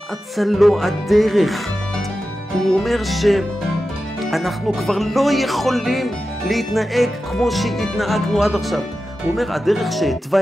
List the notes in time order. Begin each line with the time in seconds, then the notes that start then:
Already playing: D5
0.26 C5
0.54 G1 G2 G3 B4
0.69 B3
0.81 D3 G3 B3 D4 G4 D5 G5
0.97 B3 G4
1.09 D2 D3 D4 D5
1.26 B3
1.38 D3 G3 B3 G4 D5 G5
1.53 B3 G4 E5
1.66 G1 G2 G3 D5
1.81 B3
1.93 D3 G3 B3 D4 G4 D5 F#5 G5
2.09 B3 G4 G5
2.22 A1 D3 B3
2.37 D4
2.49 B1 D3 G3 B3 G4 D5 F#5 G5
2.65 B3 G4
2.77 C2 C3 G3 E5
2.94 C4
3.05 E3 G3 C4 E4 C5 G5
3.20 C4 E4 G4
3.33 G1 G2 C4 C5
3.49 E4
3.61 E3 G3 C4 E4 C5 G5
3.76 C4 E4
3.89 D2 D3 G3 D5
3.96 A3
4.05 D4 E5
4.16 D3 A3 D4 F#4 D5 F#5
4.32 D4 F#4
4.45 A1 A2 D4
4.61 D4
4.73 D3 A3 D4 F#4 D5 F#5
4.88 D4 F#4
5.00 D2 D3 A3 E5
5.16 D4
5.28 D3 A3 D4 F#4 D5 F#5
5.44 D4 F#4
5.56 A1 A2 D4 D5
5.72 D4
5.84 D3 A3 D4 F#4 D5 F#5
6.00 D4 F#4
6.12 D2 D3 A3 F#5
6.27 D4 G5
6.40 D3 A3 D4 F#4 D5 F#5 A5
6.55 D4 F#4
6.68 A1 A2 D4
6.84 D4
6.96 D3 A3 F#4 C5 D5 F#5
7.12 D4
7.23 C2 C3 G3 B4
7.39 E4
7.52 A1 E3 G3 C4 E4 C5 G5
7.67 C4 E4
7.79 B1 G2 G4 D5
7.93 E4 C5
8.07 C2 E3 G3 C4 E4 G4 C5 G5
8.22 E4 D5
8.35 D2 D3 G3
8.42 A3
8.51 D4
8.63 D3 A3 D4 F#4 D5 F#5
8.78 D4 F#4
8.92 C2 C3 D4
9.07 D4
9.19 B1 B2 A3 F#4 D5 F#5
9.35 D4
9.47 A1 A2 E4
9.63 A3
9.75 E3 A3 C#4 F#4 C#5 F#5
9.91 C#4 E4 F#4 D#5
10.03 E2 A3 E5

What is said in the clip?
אצה לו הדרך. הוא אומר שאנחנו כבר לא יכולים להתנהג כמו שהתנהגנו עד עכשיו. הוא אומר, הדרך שהתווה